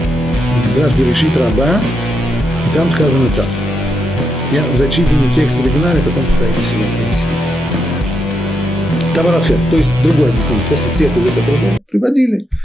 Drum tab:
RD |xxxxxxxx|xxxxxxxx|xxxxxxxx|xxxxxxxx|
SD |--o---o-|--o---o-|--o---o-|--o---o-|
BD |oo-o-o--|o--o----|oo-oo---|o--o----|

RD |xxxxxxxx|
SD |--o---o-|
BD |oo-o-o--|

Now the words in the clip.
а Мидраш Берешит Раба. И там сказано так. Я зачитываю текст в оригинале, потом пытаемся его объяснить. Товарахер, то есть другое объяснение, после тех уже, которые мы приводили,